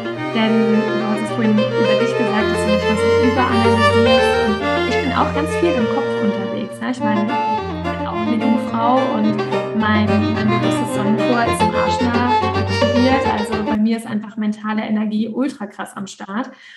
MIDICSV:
0, 0, Header, 1, 5, 480
1, 0, Start_track
1, 0, Key_signature, -2, "major"
1, 0, Tempo, 556070
1, 149, Time_signature, 2, 2, 24, 8
1, 3989, Tempo, 589971
1, 6389, Tempo, 555042
1, 11734, End_track
2, 0, Start_track
2, 0, Title_t, "Violin"
2, 0, Program_c, 0, 40
2, 0, Note_on_c, 0, 77, 44
2, 127, Note_off_c, 0, 77, 0
2, 144, Note_on_c, 0, 79, 53
2, 617, Note_off_c, 0, 79, 0
2, 630, Note_on_c, 0, 72, 53
2, 1105, Note_off_c, 0, 72, 0
2, 1110, Note_on_c, 0, 74, 52
2, 1601, Note_on_c, 0, 75, 59
2, 1614, Note_off_c, 0, 74, 0
2, 2072, Note_on_c, 0, 84, 74
2, 2084, Note_off_c, 0, 75, 0
2, 3024, Note_off_c, 0, 84, 0
2, 3028, Note_on_c, 0, 82, 81
2, 3493, Note_off_c, 0, 82, 0
2, 3504, Note_on_c, 0, 79, 81
2, 3979, Note_off_c, 0, 79, 0
2, 3989, Note_on_c, 0, 77, 76
2, 4464, Note_on_c, 0, 75, 62
2, 4476, Note_off_c, 0, 77, 0
2, 4945, Note_on_c, 0, 74, 48
2, 4957, Note_off_c, 0, 75, 0
2, 5686, Note_off_c, 0, 74, 0
2, 6155, Note_on_c, 0, 77, 52
2, 6264, Note_off_c, 0, 77, 0
2, 6623, Note_on_c, 0, 77, 49
2, 6740, Note_off_c, 0, 77, 0
2, 7109, Note_on_c, 0, 77, 55
2, 7225, Note_off_c, 0, 77, 0
2, 7591, Note_on_c, 0, 74, 56
2, 7704, Note_off_c, 0, 74, 0
2, 8075, Note_on_c, 0, 75, 62
2, 8188, Note_off_c, 0, 75, 0
2, 8552, Note_on_c, 0, 75, 60
2, 8667, Note_off_c, 0, 75, 0
2, 9031, Note_on_c, 0, 74, 69
2, 9142, Note_off_c, 0, 74, 0
2, 9511, Note_on_c, 0, 75, 67
2, 9623, Note_off_c, 0, 75, 0
2, 9745, Note_on_c, 0, 69, 65
2, 9794, Note_off_c, 0, 69, 0
2, 9876, Note_on_c, 0, 72, 58
2, 9923, Note_off_c, 0, 72, 0
2, 9995, Note_on_c, 0, 75, 58
2, 10041, Note_off_c, 0, 75, 0
2, 10103, Note_on_c, 0, 72, 65
2, 10151, Note_off_c, 0, 72, 0
2, 10216, Note_on_c, 0, 69, 79
2, 10265, Note_off_c, 0, 69, 0
2, 10337, Note_on_c, 0, 72, 61
2, 10386, Note_off_c, 0, 72, 0
2, 10584, Note_on_c, 0, 72, 75
2, 10631, Note_off_c, 0, 72, 0
2, 10701, Note_on_c, 0, 67, 68
2, 10749, Note_off_c, 0, 67, 0
2, 10818, Note_on_c, 0, 70, 61
2, 10866, Note_off_c, 0, 70, 0
2, 10934, Note_on_c, 0, 74, 58
2, 10983, Note_off_c, 0, 74, 0
2, 11054, Note_on_c, 0, 70, 57
2, 11104, Note_off_c, 0, 70, 0
2, 11184, Note_on_c, 0, 67, 70
2, 11232, Note_off_c, 0, 67, 0
2, 11299, Note_on_c, 0, 70, 61
2, 11348, Note_off_c, 0, 70, 0
2, 11541, Note_on_c, 0, 70, 64
2, 11590, Note_off_c, 0, 70, 0
2, 11662, Note_on_c, 0, 74, 63
2, 11734, Note_off_c, 0, 74, 0
2, 11734, End_track
3, 0, Start_track
3, 0, Title_t, "Violin"
3, 0, Program_c, 1, 40
3, 0, Note_on_c, 1, 74, 43
3, 136, Note_off_c, 1, 74, 0
3, 141, Note_on_c, 1, 75, 51
3, 1115, Note_on_c, 1, 74, 59
3, 1128, Note_off_c, 1, 75, 0
3, 1598, Note_on_c, 1, 75, 53
3, 1610, Note_off_c, 1, 74, 0
3, 2073, Note_off_c, 1, 75, 0
3, 2078, Note_on_c, 1, 75, 66
3, 2546, Note_off_c, 1, 75, 0
3, 2558, Note_on_c, 1, 74, 64
3, 3019, Note_off_c, 1, 74, 0
3, 3030, Note_on_c, 1, 74, 71
3, 3505, Note_on_c, 1, 79, 68
3, 3518, Note_off_c, 1, 74, 0
3, 3980, Note_off_c, 1, 79, 0
3, 3985, Note_on_c, 1, 77, 66
3, 4462, Note_on_c, 1, 75, 61
3, 4474, Note_off_c, 1, 77, 0
3, 4946, Note_on_c, 1, 74, 52
3, 4959, Note_off_c, 1, 75, 0
3, 5759, Note_off_c, 1, 74, 0
3, 5927, Note_on_c, 1, 62, 75
3, 6035, Note_off_c, 1, 62, 0
3, 6051, Note_on_c, 1, 65, 65
3, 6096, Note_off_c, 1, 65, 0
3, 6164, Note_on_c, 1, 69, 58
3, 6392, Note_on_c, 1, 67, 59
3, 6405, Note_off_c, 1, 69, 0
3, 6517, Note_on_c, 1, 63, 57
3, 6530, Note_off_c, 1, 67, 0
3, 6617, Note_off_c, 1, 63, 0
3, 6622, Note_on_c, 1, 65, 64
3, 6672, Note_off_c, 1, 65, 0
3, 6751, Note_on_c, 1, 62, 57
3, 6800, Note_off_c, 1, 62, 0
3, 6865, Note_on_c, 1, 65, 79
3, 6986, Note_off_c, 1, 65, 0
3, 6991, Note_on_c, 1, 63, 63
3, 7040, Note_off_c, 1, 63, 0
3, 7102, Note_on_c, 1, 62, 59
3, 7235, Note_on_c, 1, 60, 60
3, 7248, Note_off_c, 1, 62, 0
3, 7346, Note_on_c, 1, 58, 62
3, 7359, Note_off_c, 1, 60, 0
3, 7466, Note_off_c, 1, 58, 0
3, 7471, Note_on_c, 1, 62, 66
3, 7575, Note_off_c, 1, 62, 0
3, 7581, Note_on_c, 1, 60, 68
3, 7713, Note_on_c, 1, 62, 62
3, 7726, Note_off_c, 1, 60, 0
3, 7823, Note_off_c, 1, 62, 0
3, 7828, Note_on_c, 1, 63, 77
3, 7878, Note_off_c, 1, 63, 0
3, 7957, Note_on_c, 1, 67, 70
3, 8005, Note_off_c, 1, 67, 0
3, 8070, Note_on_c, 1, 70, 62
3, 8139, Note_off_c, 1, 70, 0
3, 8317, Note_on_c, 1, 69, 66
3, 8365, Note_off_c, 1, 69, 0
3, 8441, Note_on_c, 1, 65, 67
3, 8489, Note_off_c, 1, 65, 0
3, 8546, Note_on_c, 1, 67, 85
3, 8664, Note_off_c, 1, 67, 0
3, 8669, Note_on_c, 1, 63, 70
3, 8788, Note_off_c, 1, 63, 0
3, 8793, Note_on_c, 1, 67, 89
3, 8841, Note_off_c, 1, 67, 0
3, 8915, Note_on_c, 1, 65, 79
3, 9018, Note_off_c, 1, 65, 0
3, 9024, Note_on_c, 1, 63, 72
3, 9156, Note_on_c, 1, 62, 73
3, 9169, Note_off_c, 1, 63, 0
3, 9260, Note_off_c, 1, 62, 0
3, 9265, Note_on_c, 1, 60, 79
3, 9385, Note_off_c, 1, 60, 0
3, 9390, Note_on_c, 1, 62, 64
3, 9439, Note_off_c, 1, 62, 0
3, 9503, Note_on_c, 1, 63, 82
3, 9634, Note_on_c, 1, 67, 79
3, 9647, Note_off_c, 1, 63, 0
3, 9748, Note_off_c, 1, 67, 0
3, 9753, Note_on_c, 1, 65, 107
3, 9800, Note_off_c, 1, 65, 0
3, 9871, Note_on_c, 1, 69, 81
3, 9918, Note_off_c, 1, 69, 0
3, 9982, Note_on_c, 1, 72, 85
3, 10102, Note_on_c, 1, 69, 85
3, 10115, Note_off_c, 1, 72, 0
3, 10202, Note_off_c, 1, 69, 0
3, 10207, Note_on_c, 1, 70, 84
3, 10258, Note_off_c, 1, 70, 0
3, 10338, Note_on_c, 1, 67, 85
3, 10386, Note_off_c, 1, 67, 0
3, 10450, Note_on_c, 1, 69, 96
3, 10573, Note_off_c, 1, 69, 0
3, 10581, Note_on_c, 1, 66, 79
3, 10628, Note_off_c, 1, 66, 0
3, 10685, Note_on_c, 1, 67, 101
3, 10736, Note_off_c, 1, 67, 0
3, 10810, Note_on_c, 1, 70, 96
3, 10923, Note_on_c, 1, 74, 88
3, 10936, Note_off_c, 1, 70, 0
3, 11046, Note_on_c, 1, 70, 93
3, 11059, Note_off_c, 1, 74, 0
3, 11161, Note_on_c, 1, 72, 84
3, 11174, Note_off_c, 1, 70, 0
3, 11289, Note_off_c, 1, 72, 0
3, 11294, Note_on_c, 1, 69, 74
3, 11344, Note_off_c, 1, 69, 0
3, 11408, Note_on_c, 1, 70, 85
3, 11460, Note_off_c, 1, 70, 0
3, 11536, Note_on_c, 1, 67, 71
3, 11586, Note_off_c, 1, 67, 0
3, 11657, Note_on_c, 1, 62, 91
3, 11708, Note_off_c, 1, 62, 0
3, 11734, End_track
4, 0, Start_track
4, 0, Title_t, "Viola"
4, 0, Program_c, 2, 41
4, 39, Note_on_c, 2, 65, 64
4, 85, Note_off_c, 2, 65, 0
4, 153, Note_on_c, 2, 63, 62
4, 269, Note_off_c, 2, 63, 0
4, 277, Note_on_c, 2, 67, 65
4, 323, Note_off_c, 2, 67, 0
4, 396, Note_on_c, 2, 70, 65
4, 635, Note_on_c, 2, 69, 70
4, 648, Note_off_c, 2, 70, 0
4, 759, Note_on_c, 2, 65, 69
4, 772, Note_off_c, 2, 69, 0
4, 869, Note_on_c, 2, 67, 69
4, 882, Note_off_c, 2, 65, 0
4, 996, Note_on_c, 2, 63, 64
4, 1009, Note_off_c, 2, 67, 0
4, 1106, Note_off_c, 2, 63, 0
4, 1111, Note_on_c, 2, 67, 72
4, 1161, Note_off_c, 2, 67, 0
4, 1240, Note_on_c, 2, 69, 66
4, 1288, Note_off_c, 2, 69, 0
4, 1357, Note_on_c, 2, 72, 82
4, 1406, Note_off_c, 2, 72, 0
4, 1483, Note_on_c, 2, 70, 81
4, 1594, Note_on_c, 2, 72, 92
4, 1607, Note_off_c, 2, 70, 0
4, 1718, Note_off_c, 2, 72, 0
4, 1721, Note_on_c, 2, 70, 70
4, 1769, Note_off_c, 2, 70, 0
4, 1840, Note_on_c, 2, 69, 78
4, 1962, Note_on_c, 2, 67, 87
4, 1975, Note_off_c, 2, 69, 0
4, 2073, Note_on_c, 2, 65, 87
4, 2086, Note_off_c, 2, 67, 0
4, 2193, Note_on_c, 2, 69, 79
4, 2206, Note_off_c, 2, 65, 0
4, 2306, Note_off_c, 2, 69, 0
4, 2311, Note_on_c, 2, 72, 91
4, 2360, Note_off_c, 2, 72, 0
4, 2438, Note_on_c, 2, 69, 83
4, 2548, Note_off_c, 2, 69, 0
4, 2553, Note_on_c, 2, 70, 88
4, 2788, Note_on_c, 2, 69, 78
4, 2801, Note_off_c, 2, 70, 0
4, 2905, Note_off_c, 2, 69, 0
4, 2910, Note_on_c, 2, 66, 85
4, 2957, Note_off_c, 2, 66, 0
4, 3022, Note_on_c, 2, 67, 99
4, 3145, Note_on_c, 2, 70, 88
4, 3158, Note_off_c, 2, 67, 0
4, 3258, Note_off_c, 2, 70, 0
4, 3264, Note_on_c, 2, 74, 110
4, 3380, Note_off_c, 2, 74, 0
4, 3387, Note_on_c, 2, 70, 85
4, 3503, Note_on_c, 2, 72, 106
4, 3516, Note_off_c, 2, 70, 0
4, 3619, Note_off_c, 2, 72, 0
4, 3624, Note_on_c, 2, 69, 83
4, 3740, Note_on_c, 2, 70, 80
4, 3753, Note_off_c, 2, 69, 0
4, 3862, Note_off_c, 2, 70, 0
4, 3867, Note_on_c, 2, 67, 82
4, 3915, Note_off_c, 2, 67, 0
4, 3984, Note_on_c, 2, 62, 84
4, 4107, Note_on_c, 2, 65, 74
4, 4119, Note_off_c, 2, 62, 0
4, 4212, Note_off_c, 2, 65, 0
4, 4217, Note_on_c, 2, 69, 84
4, 4282, Note_off_c, 2, 69, 0
4, 4454, Note_on_c, 2, 67, 69
4, 4502, Note_off_c, 2, 67, 0
4, 4577, Note_on_c, 2, 70, 67
4, 4625, Note_off_c, 2, 70, 0
4, 4696, Note_on_c, 2, 69, 73
4, 4816, Note_off_c, 2, 69, 0
4, 4824, Note_on_c, 2, 72, 72
4, 4944, Note_on_c, 2, 70, 71
4, 4957, Note_off_c, 2, 72, 0
4, 5437, Note_off_c, 2, 70, 0
4, 6158, Note_on_c, 2, 62, 52
4, 6266, Note_off_c, 2, 62, 0
4, 6635, Note_on_c, 2, 62, 49
4, 6747, Note_off_c, 2, 62, 0
4, 7122, Note_on_c, 2, 60, 55
4, 7232, Note_off_c, 2, 60, 0
4, 7595, Note_on_c, 2, 58, 47
4, 7706, Note_off_c, 2, 58, 0
4, 8079, Note_on_c, 2, 55, 59
4, 8190, Note_off_c, 2, 55, 0
4, 8558, Note_on_c, 2, 55, 60
4, 8670, Note_off_c, 2, 55, 0
4, 9036, Note_on_c, 2, 55, 69
4, 9144, Note_off_c, 2, 55, 0
4, 9507, Note_on_c, 2, 55, 64
4, 9621, Note_off_c, 2, 55, 0
4, 9752, Note_on_c, 2, 51, 70
4, 9800, Note_off_c, 2, 51, 0
4, 9871, Note_on_c, 2, 53, 51
4, 9918, Note_off_c, 2, 53, 0
4, 9984, Note_on_c, 2, 57, 61
4, 10032, Note_off_c, 2, 57, 0
4, 10104, Note_on_c, 2, 53, 52
4, 10152, Note_off_c, 2, 53, 0
4, 10223, Note_on_c, 2, 54, 83
4, 10271, Note_off_c, 2, 54, 0
4, 10344, Note_on_c, 2, 57, 62
4, 10392, Note_off_c, 2, 57, 0
4, 10584, Note_on_c, 2, 57, 55
4, 10631, Note_off_c, 2, 57, 0
4, 10698, Note_on_c, 2, 50, 67
4, 10746, Note_off_c, 2, 50, 0
4, 10817, Note_on_c, 2, 55, 57
4, 10866, Note_off_c, 2, 55, 0
4, 10940, Note_on_c, 2, 58, 57
4, 10989, Note_off_c, 2, 58, 0
4, 11056, Note_on_c, 2, 55, 57
4, 11106, Note_off_c, 2, 55, 0
4, 11177, Note_on_c, 2, 51, 83
4, 11227, Note_off_c, 2, 51, 0
4, 11298, Note_on_c, 2, 51, 62
4, 11347, Note_off_c, 2, 51, 0
4, 11540, Note_on_c, 2, 51, 60
4, 11589, Note_off_c, 2, 51, 0
4, 11661, Note_on_c, 2, 58, 62
4, 11734, Note_off_c, 2, 58, 0
4, 11734, End_track
5, 0, Start_track
5, 0, Title_t, "Cello"
5, 0, Program_c, 3, 42
5, 0, Note_on_c, 3, 46, 49
5, 144, Note_on_c, 3, 48, 52
5, 157, Note_off_c, 3, 46, 0
5, 1103, Note_off_c, 3, 48, 0
5, 1108, Note_on_c, 3, 47, 53
5, 1594, Note_on_c, 3, 48, 56
5, 1607, Note_off_c, 3, 47, 0
5, 2069, Note_off_c, 3, 48, 0
5, 2074, Note_on_c, 3, 41, 61
5, 2553, Note_on_c, 3, 42, 61
5, 2566, Note_off_c, 3, 41, 0
5, 3026, Note_on_c, 3, 43, 70
5, 3039, Note_off_c, 3, 42, 0
5, 3500, Note_on_c, 3, 39, 66
5, 3513, Note_off_c, 3, 43, 0
5, 3983, Note_off_c, 3, 39, 0
5, 3988, Note_on_c, 3, 41, 62
5, 4939, Note_on_c, 3, 46, 58
5, 4951, Note_off_c, 3, 41, 0
5, 5755, Note_off_c, 3, 46, 0
5, 5921, Note_on_c, 3, 46, 57
5, 6310, Note_off_c, 3, 46, 0
5, 6384, Note_on_c, 3, 41, 57
5, 6791, Note_off_c, 3, 41, 0
5, 6871, Note_on_c, 3, 45, 57
5, 7275, Note_off_c, 3, 45, 0
5, 7357, Note_on_c, 3, 46, 56
5, 7754, Note_off_c, 3, 46, 0
5, 7834, Note_on_c, 3, 48, 57
5, 8237, Note_off_c, 3, 48, 0
5, 8316, Note_on_c, 3, 43, 62
5, 8717, Note_off_c, 3, 43, 0
5, 8797, Note_on_c, 3, 47, 67
5, 9190, Note_off_c, 3, 47, 0
5, 9268, Note_on_c, 3, 48, 66
5, 9671, Note_off_c, 3, 48, 0
5, 9746, Note_on_c, 3, 41, 78
5, 9795, Note_off_c, 3, 41, 0
5, 9868, Note_on_c, 3, 41, 54
5, 9916, Note_off_c, 3, 41, 0
5, 9986, Note_on_c, 3, 41, 55
5, 10034, Note_off_c, 3, 41, 0
5, 10105, Note_on_c, 3, 41, 62
5, 10152, Note_off_c, 3, 41, 0
5, 10219, Note_on_c, 3, 42, 72
5, 10268, Note_off_c, 3, 42, 0
5, 10341, Note_on_c, 3, 42, 61
5, 10389, Note_off_c, 3, 42, 0
5, 10576, Note_on_c, 3, 42, 63
5, 10625, Note_off_c, 3, 42, 0
5, 10691, Note_on_c, 3, 43, 77
5, 10741, Note_off_c, 3, 43, 0
5, 10813, Note_on_c, 3, 43, 64
5, 10862, Note_off_c, 3, 43, 0
5, 10932, Note_on_c, 3, 43, 54
5, 10982, Note_off_c, 3, 43, 0
5, 11056, Note_on_c, 3, 43, 56
5, 11105, Note_off_c, 3, 43, 0
5, 11177, Note_on_c, 3, 39, 70
5, 11226, Note_off_c, 3, 39, 0
5, 11299, Note_on_c, 3, 39, 58
5, 11348, Note_off_c, 3, 39, 0
5, 11542, Note_on_c, 3, 39, 52
5, 11591, Note_off_c, 3, 39, 0
5, 11659, Note_on_c, 3, 41, 67
5, 11734, Note_off_c, 3, 41, 0
5, 11734, End_track
0, 0, End_of_file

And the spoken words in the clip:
Denn du hast es vorhin über dich gesagt, dass du manchmal so überanalysierst und ich bin auch ganz viel im Kopf unterwegs. Ja? Ich meine, ich bin auch eine Jungfrau und mein, mein bewusstes Sonnentor ist im Arschner aktiviert. Also bei mir ist einfach mentale Energie ultra krass am Start.